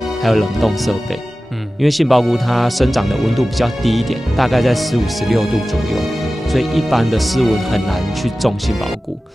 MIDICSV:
0, 0, Header, 1, 10, 480
1, 0, Start_track
1, 0, Tempo, 497925
1, 1246, Time_signature, 6, 3, 24, 8
1, 2695, Tempo, 486618
1, 8764, End_track
2, 0, Start_track
2, 0, Title_t, "Violin section"
2, 0, Program_c, 0, 48
2, 0, Note_on_c, 0, 78, 90
2, 512, Note_off_c, 0, 78, 0
2, 524, Note_on_c, 0, 78, 73
2, 1230, Note_off_c, 0, 78, 0
2, 1981, Note_on_c, 0, 78, 77
2, 2658, Note_off_c, 0, 78, 0
2, 2703, Note_on_c, 0, 73, 76
2, 3412, Note_off_c, 0, 73, 0
2, 3423, Note_on_c, 0, 73, 77
2, 4128, Note_off_c, 0, 73, 0
2, 4142, Note_on_c, 0, 75, 79
2, 4857, Note_off_c, 0, 75, 0
2, 4885, Note_on_c, 0, 80, 84
2, 5598, Note_off_c, 0, 80, 0
2, 5601, Note_on_c, 0, 75, 91
2, 6295, Note_off_c, 0, 75, 0
2, 6311, Note_on_c, 0, 75, 81
2, 7008, Note_off_c, 0, 75, 0
2, 7025, Note_on_c, 0, 78, 90
2, 7737, Note_off_c, 0, 78, 0
2, 7750, Note_on_c, 0, 75, 73
2, 7980, Note_off_c, 0, 75, 0
2, 8454, Note_on_c, 0, 77, 97
2, 8764, Note_off_c, 0, 77, 0
2, 8764, End_track
3, 0, Start_track
3, 0, Title_t, "Violin section"
3, 0, Program_c, 1, 48
3, 0, Note_on_c, 1, 75, 61
3, 0, Note_on_c, 1, 83, 66
3, 528, Note_off_c, 1, 83, 0
3, 532, Note_on_c, 1, 82, 61
3, 1247, Note_off_c, 1, 75, 0
3, 1248, Note_off_c, 1, 82, 0
3, 3416, Note_on_c, 1, 65, 54
3, 3641, Note_off_c, 1, 65, 0
3, 3662, Note_on_c, 1, 68, 56
3, 3901, Note_off_c, 1, 68, 0
3, 3903, Note_on_c, 1, 70, 52
3, 4142, Note_off_c, 1, 70, 0
3, 4142, Note_on_c, 1, 71, 62
3, 4383, Note_off_c, 1, 71, 0
3, 4384, Note_on_c, 1, 68, 60
3, 4625, Note_on_c, 1, 66, 52
3, 4628, Note_off_c, 1, 68, 0
3, 4870, Note_off_c, 1, 66, 0
3, 4874, Note_on_c, 1, 65, 58
3, 5109, Note_off_c, 1, 65, 0
3, 5114, Note_on_c, 1, 63, 53
3, 5348, Note_off_c, 1, 63, 0
3, 5369, Note_on_c, 1, 65, 58
3, 5595, Note_on_c, 1, 66, 68
3, 5600, Note_off_c, 1, 65, 0
3, 7020, Note_off_c, 1, 66, 0
3, 7026, Note_on_c, 1, 63, 57
3, 7723, Note_off_c, 1, 63, 0
3, 7736, Note_on_c, 1, 68, 66
3, 7968, Note_off_c, 1, 68, 0
3, 7972, Note_on_c, 1, 66, 56
3, 8207, Note_on_c, 1, 63, 58
3, 8211, Note_off_c, 1, 66, 0
3, 8449, Note_off_c, 1, 63, 0
3, 8450, Note_on_c, 1, 65, 61
3, 8688, Note_off_c, 1, 65, 0
3, 8697, Note_on_c, 1, 68, 67
3, 8764, Note_off_c, 1, 68, 0
3, 8764, End_track
4, 0, Start_track
4, 0, Title_t, "Viola section"
4, 0, Program_c, 2, 48
4, 299, Note_on_c, 2, 63, 51
4, 300, Note_on_c, 2, 66, 51
4, 376, Note_off_c, 2, 63, 0
4, 377, Note_off_c, 2, 66, 0
4, 534, Note_on_c, 2, 63, 62
4, 535, Note_off_c, 2, 63, 0
4, 535, Note_on_c, 2, 63, 65
4, 753, Note_off_c, 2, 63, 0
4, 771, Note_on_c, 2, 63, 52
4, 774, Note_on_c, 2, 70, 50
4, 849, Note_off_c, 2, 63, 0
4, 852, Note_off_c, 2, 70, 0
4, 2699, Note_on_c, 2, 58, 56
4, 2699, Note_on_c, 2, 65, 53
4, 2777, Note_off_c, 2, 58, 0
4, 2778, Note_off_c, 2, 65, 0
4, 2937, Note_on_c, 2, 65, 49
4, 2938, Note_on_c, 2, 58, 42
4, 3016, Note_off_c, 2, 65, 0
4, 3017, Note_off_c, 2, 58, 0
4, 3176, Note_on_c, 2, 65, 43
4, 3177, Note_on_c, 2, 58, 43
4, 3255, Note_off_c, 2, 65, 0
4, 3256, Note_off_c, 2, 58, 0
4, 3424, Note_on_c, 2, 58, 51
4, 3424, Note_on_c, 2, 65, 47
4, 3503, Note_off_c, 2, 58, 0
4, 3503, Note_off_c, 2, 65, 0
4, 3664, Note_on_c, 2, 65, 50
4, 3665, Note_on_c, 2, 58, 50
4, 3743, Note_off_c, 2, 65, 0
4, 3744, Note_off_c, 2, 58, 0
4, 3900, Note_on_c, 2, 58, 46
4, 3900, Note_on_c, 2, 65, 44
4, 3979, Note_off_c, 2, 58, 0
4, 3979, Note_off_c, 2, 65, 0
4, 4138, Note_on_c, 2, 59, 53
4, 4142, Note_on_c, 2, 68, 54
4, 4217, Note_off_c, 2, 59, 0
4, 4221, Note_off_c, 2, 68, 0
4, 4386, Note_on_c, 2, 68, 47
4, 4387, Note_on_c, 2, 59, 47
4, 4465, Note_off_c, 2, 68, 0
4, 4466, Note_off_c, 2, 59, 0
4, 4630, Note_on_c, 2, 59, 47
4, 4630, Note_on_c, 2, 68, 46
4, 4709, Note_off_c, 2, 59, 0
4, 4709, Note_off_c, 2, 68, 0
4, 4867, Note_on_c, 2, 59, 50
4, 4872, Note_on_c, 2, 68, 51
4, 4946, Note_off_c, 2, 59, 0
4, 4951, Note_off_c, 2, 68, 0
4, 5112, Note_on_c, 2, 68, 49
4, 5113, Note_on_c, 2, 59, 52
4, 5190, Note_off_c, 2, 68, 0
4, 5192, Note_off_c, 2, 59, 0
4, 5349, Note_on_c, 2, 59, 48
4, 5350, Note_on_c, 2, 68, 46
4, 5428, Note_off_c, 2, 59, 0
4, 5429, Note_off_c, 2, 68, 0
4, 5587, Note_on_c, 2, 66, 57
4, 5588, Note_on_c, 2, 58, 55
4, 5666, Note_off_c, 2, 66, 0
4, 5667, Note_off_c, 2, 58, 0
4, 5836, Note_on_c, 2, 58, 48
4, 5836, Note_on_c, 2, 66, 43
4, 5914, Note_off_c, 2, 58, 0
4, 5915, Note_off_c, 2, 66, 0
4, 6070, Note_on_c, 2, 58, 49
4, 6073, Note_on_c, 2, 66, 46
4, 6149, Note_off_c, 2, 58, 0
4, 6152, Note_off_c, 2, 66, 0
4, 6308, Note_on_c, 2, 58, 48
4, 6311, Note_on_c, 2, 66, 52
4, 6387, Note_off_c, 2, 58, 0
4, 6390, Note_off_c, 2, 66, 0
4, 6547, Note_on_c, 2, 58, 51
4, 6548, Note_on_c, 2, 66, 49
4, 6626, Note_off_c, 2, 58, 0
4, 6627, Note_off_c, 2, 66, 0
4, 6783, Note_on_c, 2, 58, 52
4, 6787, Note_on_c, 2, 66, 51
4, 6862, Note_off_c, 2, 58, 0
4, 6865, Note_off_c, 2, 66, 0
4, 7023, Note_on_c, 2, 63, 59
4, 7024, Note_on_c, 2, 59, 61
4, 7102, Note_off_c, 2, 63, 0
4, 7103, Note_off_c, 2, 59, 0
4, 7257, Note_on_c, 2, 63, 45
4, 7260, Note_on_c, 2, 59, 55
4, 7336, Note_off_c, 2, 63, 0
4, 7339, Note_off_c, 2, 59, 0
4, 7489, Note_on_c, 2, 63, 45
4, 7495, Note_on_c, 2, 59, 51
4, 7568, Note_off_c, 2, 63, 0
4, 7574, Note_off_c, 2, 59, 0
4, 7733, Note_on_c, 2, 63, 47
4, 7734, Note_on_c, 2, 59, 53
4, 7812, Note_off_c, 2, 63, 0
4, 7813, Note_off_c, 2, 59, 0
4, 7972, Note_on_c, 2, 63, 53
4, 7973, Note_on_c, 2, 59, 49
4, 8051, Note_off_c, 2, 63, 0
4, 8052, Note_off_c, 2, 59, 0
4, 8208, Note_on_c, 2, 63, 49
4, 8211, Note_on_c, 2, 59, 48
4, 8287, Note_off_c, 2, 63, 0
4, 8290, Note_off_c, 2, 59, 0
4, 8454, Note_on_c, 2, 61, 58
4, 8456, Note_on_c, 2, 65, 63
4, 8533, Note_off_c, 2, 61, 0
4, 8535, Note_off_c, 2, 65, 0
4, 8695, Note_on_c, 2, 61, 52
4, 8695, Note_on_c, 2, 65, 53
4, 8764, Note_off_c, 2, 61, 0
4, 8764, Note_off_c, 2, 65, 0
4, 8764, End_track
5, 0, Start_track
5, 0, Title_t, "French horn section"
5, 0, Program_c, 3, 60
5, 0, Note_on_c, 3, 66, 99
5, 518, Note_off_c, 3, 66, 0
5, 535, Note_on_c, 3, 66, 95
5, 1235, Note_off_c, 3, 66, 0
5, 2706, Note_on_c, 3, 58, 61
5, 4106, Note_off_c, 3, 58, 0
5, 4128, Note_on_c, 3, 59, 62
5, 4135, Note_on_c, 3, 63, 64
5, 5556, Note_off_c, 3, 59, 0
5, 5589, Note_on_c, 3, 58, 60
5, 7003, Note_off_c, 3, 63, 0
5, 7013, Note_on_c, 3, 59, 65
5, 7015, Note_on_c, 3, 63, 59
5, 7018, Note_off_c, 3, 58, 0
5, 8419, Note_off_c, 3, 59, 0
5, 8467, Note_on_c, 3, 61, 60
5, 8764, Note_off_c, 3, 61, 0
5, 8764, Note_off_c, 3, 63, 0
5, 8764, End_track
6, 0, Start_track
6, 0, Title_t, "Trombone section"
6, 0, Program_c, 4, 61
6, 2705, Note_on_c, 4, 46, 54
6, 2708, Note_on_c, 4, 53, 55
6, 4105, Note_off_c, 4, 46, 0
6, 4107, Note_off_c, 4, 53, 0
6, 4149, Note_on_c, 4, 56, 57
6, 4153, Note_on_c, 4, 51, 62
6, 6269, Note_off_c, 4, 56, 0
6, 6307, Note_on_c, 4, 54, 66
6, 6986, Note_off_c, 4, 51, 0
6, 7015, Note_on_c, 4, 51, 63
6, 8420, Note_off_c, 4, 51, 0
6, 8439, Note_on_c, 4, 53, 63
6, 8442, Note_on_c, 4, 58, 64
6, 8452, Note_off_c, 4, 54, 0
6, 8764, Note_off_c, 4, 53, 0
6, 8764, Note_off_c, 4, 58, 0
6, 8764, End_track
7, 0, Start_track
7, 0, Title_t, "Cello section"
7, 0, Program_c, 5, 48
7, 291, Note_on_c, 5, 39, 51
7, 368, Note_off_c, 5, 39, 0
7, 528, Note_on_c, 5, 39, 64
7, 605, Note_off_c, 5, 39, 0
7, 764, Note_on_c, 5, 39, 47
7, 841, Note_off_c, 5, 39, 0
7, 1976, Note_on_c, 5, 54, 59
7, 2656, Note_off_c, 5, 54, 0
7, 2696, Note_on_c, 5, 49, 76
7, 3415, Note_off_c, 5, 49, 0
7, 3427, Note_on_c, 5, 49, 52
7, 4130, Note_off_c, 5, 49, 0
7, 4147, Note_on_c, 5, 51, 70
7, 4860, Note_off_c, 5, 51, 0
7, 4870, Note_on_c, 5, 56, 67
7, 5576, Note_off_c, 5, 56, 0
7, 5587, Note_on_c, 5, 51, 74
7, 6290, Note_off_c, 5, 51, 0
7, 6302, Note_on_c, 5, 51, 58
7, 7003, Note_off_c, 5, 51, 0
7, 7018, Note_on_c, 5, 54, 83
7, 7719, Note_off_c, 5, 54, 0
7, 7734, Note_on_c, 5, 51, 65
7, 7972, Note_off_c, 5, 51, 0
7, 8455, Note_on_c, 5, 53, 81
7, 8764, Note_off_c, 5, 53, 0
7, 8764, End_track
8, 0, Start_track
8, 0, Title_t, "Double bass section"
8, 0, Program_c, 6, 48
8, 301, Note_on_c, 6, 39, 47
8, 378, Note_off_c, 6, 39, 0
8, 531, Note_on_c, 6, 39, 72
8, 609, Note_off_c, 6, 39, 0
8, 769, Note_on_c, 6, 39, 54
8, 847, Note_off_c, 6, 39, 0
8, 2706, Note_on_c, 6, 34, 63
8, 2785, Note_off_c, 6, 34, 0
8, 2943, Note_on_c, 6, 34, 55
8, 3022, Note_off_c, 6, 34, 0
8, 3191, Note_on_c, 6, 34, 49
8, 3270, Note_off_c, 6, 34, 0
8, 3424, Note_on_c, 6, 34, 50
8, 3503, Note_off_c, 6, 34, 0
8, 3668, Note_on_c, 6, 34, 59
8, 3747, Note_off_c, 6, 34, 0
8, 3905, Note_on_c, 6, 34, 55
8, 3984, Note_off_c, 6, 34, 0
8, 4145, Note_on_c, 6, 32, 64
8, 4224, Note_off_c, 6, 32, 0
8, 4388, Note_on_c, 6, 32, 53
8, 4466, Note_off_c, 6, 32, 0
8, 4630, Note_on_c, 6, 32, 54
8, 4708, Note_off_c, 6, 32, 0
8, 4873, Note_on_c, 6, 32, 53
8, 4952, Note_off_c, 6, 32, 0
8, 5121, Note_on_c, 6, 32, 57
8, 5200, Note_off_c, 6, 32, 0
8, 5354, Note_on_c, 6, 32, 57
8, 5432, Note_off_c, 6, 32, 0
8, 5589, Note_on_c, 6, 39, 63
8, 5668, Note_off_c, 6, 39, 0
8, 5829, Note_on_c, 6, 39, 56
8, 5908, Note_off_c, 6, 39, 0
8, 6069, Note_on_c, 6, 39, 56
8, 6148, Note_off_c, 6, 39, 0
8, 6309, Note_on_c, 6, 39, 54
8, 6388, Note_off_c, 6, 39, 0
8, 6545, Note_on_c, 6, 39, 62
8, 6624, Note_off_c, 6, 39, 0
8, 6784, Note_on_c, 6, 39, 54
8, 6863, Note_off_c, 6, 39, 0
8, 7021, Note_on_c, 6, 35, 69
8, 7100, Note_off_c, 6, 35, 0
8, 7259, Note_on_c, 6, 35, 57
8, 7338, Note_off_c, 6, 35, 0
8, 7500, Note_on_c, 6, 35, 50
8, 7579, Note_off_c, 6, 35, 0
8, 7734, Note_on_c, 6, 35, 57
8, 7813, Note_off_c, 6, 35, 0
8, 7972, Note_on_c, 6, 35, 65
8, 8051, Note_off_c, 6, 35, 0
8, 8203, Note_on_c, 6, 35, 64
8, 8282, Note_off_c, 6, 35, 0
8, 8452, Note_on_c, 6, 34, 69
8, 8531, Note_off_c, 6, 34, 0
8, 8693, Note_on_c, 6, 34, 59
8, 8764, Note_off_c, 6, 34, 0
8, 8764, End_track
9, 0, Start_track
9, 0, Title_t, "Tuba"
9, 0, Program_c, 7, 58
9, 304, Note_on_c, 7, 39, 48
9, 396, Note_off_c, 7, 39, 0
9, 535, Note_on_c, 7, 39, 67
9, 629, Note_off_c, 7, 39, 0
9, 778, Note_on_c, 7, 39, 43
9, 871, Note_off_c, 7, 39, 0
9, 2702, Note_on_c, 7, 34, 59
9, 2797, Note_off_c, 7, 34, 0
9, 2944, Note_on_c, 7, 34, 48
9, 3039, Note_off_c, 7, 34, 0
9, 3185, Note_on_c, 7, 34, 47
9, 3280, Note_off_c, 7, 34, 0
9, 3426, Note_on_c, 7, 34, 52
9, 3521, Note_off_c, 7, 34, 0
9, 3668, Note_on_c, 7, 34, 50
9, 3762, Note_off_c, 7, 34, 0
9, 3905, Note_on_c, 7, 34, 50
9, 4000, Note_off_c, 7, 34, 0
9, 4142, Note_on_c, 7, 32, 59
9, 4239, Note_off_c, 7, 32, 0
9, 4387, Note_on_c, 7, 32, 53
9, 4484, Note_off_c, 7, 32, 0
9, 4625, Note_on_c, 7, 32, 47
9, 4723, Note_off_c, 7, 32, 0
9, 4866, Note_on_c, 7, 32, 54
9, 4964, Note_off_c, 7, 32, 0
9, 5111, Note_on_c, 7, 32, 55
9, 5207, Note_off_c, 7, 32, 0
9, 5353, Note_on_c, 7, 32, 54
9, 5448, Note_off_c, 7, 32, 0
9, 5589, Note_on_c, 7, 39, 64
9, 5685, Note_off_c, 7, 39, 0
9, 5828, Note_on_c, 7, 39, 60
9, 5923, Note_off_c, 7, 39, 0
9, 6060, Note_on_c, 7, 39, 54
9, 6157, Note_off_c, 7, 39, 0
9, 6295, Note_on_c, 7, 39, 60
9, 6392, Note_off_c, 7, 39, 0
9, 6531, Note_on_c, 7, 39, 59
9, 6628, Note_off_c, 7, 39, 0
9, 6772, Note_on_c, 7, 39, 54
9, 6869, Note_off_c, 7, 39, 0
9, 7008, Note_on_c, 7, 35, 56
9, 7106, Note_off_c, 7, 35, 0
9, 7244, Note_on_c, 7, 35, 58
9, 7342, Note_off_c, 7, 35, 0
9, 7483, Note_on_c, 7, 35, 51
9, 7581, Note_off_c, 7, 35, 0
9, 7729, Note_on_c, 7, 35, 64
9, 7825, Note_off_c, 7, 35, 0
9, 7960, Note_on_c, 7, 35, 60
9, 8058, Note_off_c, 7, 35, 0
9, 8207, Note_on_c, 7, 35, 61
9, 8303, Note_off_c, 7, 35, 0
9, 8444, Note_on_c, 7, 34, 64
9, 8542, Note_off_c, 7, 34, 0
9, 8689, Note_on_c, 7, 34, 62
9, 8764, Note_off_c, 7, 34, 0
9, 8764, End_track
10, 0, Start_track
10, 0, Title_t, "Taiko and cinematic ensemble drums"
10, 299, Note_on_c, 9, 45, 50
10, 395, Note_off_c, 9, 45, 0
10, 535, Note_on_c, 9, 41, 68
10, 632, Note_off_c, 9, 41, 0
10, 775, Note_on_c, 9, 45, 58
10, 872, Note_off_c, 9, 45, 0
10, 1014, Note_on_c, 9, 45, 39
10, 1110, Note_off_c, 9, 45, 0
10, 2704, Note_on_c, 9, 41, 76
10, 2802, Note_off_c, 9, 41, 0
10, 3422, Note_on_c, 9, 41, 72
10, 3520, Note_off_c, 9, 41, 0
10, 4144, Note_on_c, 9, 41, 89
10, 4243, Note_off_c, 9, 41, 0
10, 4872, Note_on_c, 9, 41, 69
10, 4970, Note_off_c, 9, 41, 0
10, 5591, Note_on_c, 9, 41, 89
10, 5690, Note_off_c, 9, 41, 0
10, 6303, Note_on_c, 9, 41, 79
10, 6402, Note_off_c, 9, 41, 0
10, 7010, Note_on_c, 9, 41, 90
10, 7109, Note_off_c, 9, 41, 0
10, 7729, Note_on_c, 9, 41, 72
10, 7827, Note_off_c, 9, 41, 0
10, 8452, Note_on_c, 9, 41, 77
10, 8551, Note_off_c, 9, 41, 0
10, 8764, End_track
0, 0, End_of_file